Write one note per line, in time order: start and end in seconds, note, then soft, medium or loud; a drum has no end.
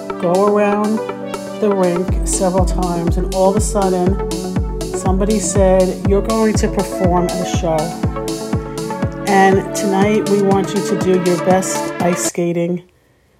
0.00 2.13 E3 medium
0.00 2.05 G3 medium
0.00 2.04 B3 medium
0.00 2.05 D4 medium
0.00 2.05 G4 medium
0.00 2.04 D5 medium
0.10 0.43 G4 loud
0.10 2.06 A4 medium
0.10 cross-stick medium
0.23 0.34 D5 loud
0.35 0.45 G4 medium
0.35 open hi-hat loud
0.47 0.57 B4 medium
0.47 cross-stick soft
0.59 0.84 G4 medium
0.72 0.84 D5 medium
0.72 cross-stick medium
0.84 0.94 G4 loud
0.84 open hi-hat medium
0.97 1.13 B4 medium
0.97 1.03 B4 loud
1.09 1.21 D5 medium
1.09 cross-stick medium
1.22 1.38 C#5 medium
1.34 cross-stick medium
1.34 open hi-hat loud
1.47 1.56 G4 medium
1.47 1.63 D5 medium
1.71 1.83 B4 medium
1.71 1.96 D5 medium
1.71 cross-stick soft
1.83 open hi-hat medium
1.96 cross-stick medium
2.08 2.80 F#3 medium
2.08 6.01 A3 medium
2.08 2.80 C#4 medium
2.08 2.42 E4 loud
2.08 2.20 E4 medium
2.08 2.80 F#4 medium
2.08 6.01 F#4 medium
2.08 4.05 E5 medium
2.08 kick loud
2.08 riser medium
2.21 2.32 F#4 medium
2.33 2.39 A4 medium
2.33 open hi-hat loud
2.58 2.83 E4 medium
2.58 kick loud
2.71 2.82 E4 loud
2.71 mid tom medium
2.82 4.04 F#3 medium
2.82 4.04 C#4 medium
2.82 2.93 F#4 loud
2.82 4.04 F#4 medium
2.82 open hi-hat medium
2.95 3.12 G4 medium
2.95 3.07 A4 medium
3.07 3.19 E4 medium
3.07 kick loud
3.20 3.32 F#4 loud
3.20 3.37 G4 medium
3.32 open hi-hat loud
3.45 3.61 A4 medium
3.45 3.54 A4 medium
3.45 mid tom medium
3.57 3.69 E4 medium
3.57 kick loud
3.70 3.95 A4 medium
3.82 3.92 F#4 loud
3.82 open hi-hat medium
4.07 4.78 F#3 medium
4.07 4.78 C#4 medium
4.07 4.78 F#4 medium
4.07 4.40 A4 loud
4.07 6.03 F#5 medium
4.07 kick loud
4.19 4.31 A4 loud
4.19 mid tom medium
4.31 4.41 E4 medium
4.31 open hi-hat loud
4.44 4.54 F#4 medium
4.56 4.81 A4 loud
4.56 kick loud
4.69 4.80 A4 medium
4.81 6.02 F#3 medium
4.81 6.02 C#4 medium
4.81 4.91 E4 loud
4.81 6.02 F#4 medium
4.81 open hi-hat medium
4.94 4.99 F#4 loud
4.94 5.10 C#5 medium
4.94 mid tom medium
5.06 5.18 A4 medium
5.06 kick loud
5.18 5.35 C#5 medium
5.30 open hi-hat loud
5.43 5.53 E4 medium
5.43 5.60 D5 medium
5.55 kick loud
5.68 5.79 F#4 medium
5.68 5.93 C#5 medium
5.68 mid tom medium
5.80 open hi-hat medium
6.05 9.98 F#3 medium
6.05 6.76 A3 medium
6.05 9.98 C#4 medium
6.05 6.17 E4 medium
6.05 6.76 E4 medium
6.05 12.29 A4 medium
6.05 6.76 A4 medium
6.05 6.38 C#5 loud
6.05 12.29 E5 medium
6.05 kick loud
6.18 6.29 A4 medium
6.30 6.36 C#5 loud
6.30 open hi-hat loud
6.42 mid tom medium
6.54 6.79 C#5 loud
6.54 kick loud
6.67 6.79 E4 medium
6.79 8.00 A3 medium
6.79 8.00 E4 medium
6.79 6.89 A4 loud
6.79 8.00 A4 medium
6.79 open hi-hat medium
6.92 7.03 C#5 medium
6.92 7.08 E5 medium
7.04 7.16 E4 loud
7.04 kick loud
7.17 7.28 A4 loud
7.17 7.33 E5 medium
7.17 mid tom medium
7.29 open hi-hat loud
7.41 7.51 C#5 medium
7.41 7.58 F#5 medium
7.54 7.66 E4 medium
7.54 kick loud
7.67 7.91 F#5 medium
7.78 7.88 A4 medium
7.78 open hi-hat loud
7.91 mid tom medium
8.03 8.75 A3 medium
8.03 8.75 E4 medium
8.03 8.75 A4 medium
8.03 8.37 A4 loud
8.03 kick loud
8.16 8.27 C#5 loud
8.28 8.38 E4 loud
8.28 open hi-hat loud
8.41 8.50 A4 medium
8.53 8.78 A4 medium
8.53 kick loud
8.66 8.77 C#5 medium
8.66 mid tom medium
8.78 9.50 A3 medium
8.78 8.88 E4 loud
8.78 9.50 E4 medium
8.78 9.50 A4 medium
8.78 open hi-hat medium
8.90 8.96 A4 loud
8.90 9.07 C#5 medium
9.02 9.15 C#5 medium
9.02 kick loud
9.15 9.32 C#5 medium
9.27 open hi-hat loud
9.40 9.56 D5 medium
9.40 9.49 A5 medium
9.40 mid tom medium
9.52 9.74 A3 medium
9.52 9.74 E4 medium
9.52 9.74 A4 loud
9.52 kick loud
9.65 9.76 E5 medium
9.65 9.90 E5 medium
9.77 9.99 A3 medium
9.77 9.99 E4 medium
9.77 9.99 A4 loud
9.77 open hi-hat medium
10.02 10.73 D3 medium
10.02 10.73 A3 medium
10.02 10.73 D4 medium
10.02 12.29 D4 medium
10.02 10.14 E4 medium
10.02 10.35 A4 loud
10.02 kick loud
10.02 closed hi-hat medium
10.14 10.26 A4 medium
10.14 closed hi-hat soft
10.26 10.32 D5 loud
10.26 open hi-hat loud
10.39 closed hi-hat soft
10.51 10.76 A4 loud
10.51 kick loud
10.51 closed hi-hat medium
10.64 10.75 E4 loud
10.64 closed hi-hat soft
10.64 mid tom medium
10.76 11.97 D3 medium
10.76 11.97 A3 medium
10.76 11.97 D4 medium
10.76 10.86 A4 loud
10.76 open hi-hat medium
10.89 11.05 C#5 medium
10.89 11.00 D5 medium
10.89 closed hi-hat soft
11.01 11.13 E4 medium
11.01 kick loud
11.01 closed hi-hat medium
11.13 11.25 A4 loud
11.13 11.30 C#5 medium
11.13 closed hi-hat soft
11.26 open hi-hat loud
11.38 11.55 D5 medium
11.38 11.48 D5 medium
11.38 closed hi-hat soft
11.38 mid tom medium
11.50 11.62 E4 medium
11.50 kick loud
11.50 closed hi-hat medium
11.63 11.88 D5 loud
11.63 closed hi-hat soft
11.75 11.85 A4 loud
11.75 open hi-hat medium
11.88 closed hi-hat soft
12.00 12.29 D3 medium
12.00 12.29 A3 medium
12.00 12.29 D4 medium
12.00 12.29 C#5 loud
12.00 kick loud
12.00 closed hi-hat medium
12.13 12.24 D5 loud
12.13 closed hi-hat soft
12.13 mid tom loud
12.25 12.29 E4 loud
12.25 open hi-hat loud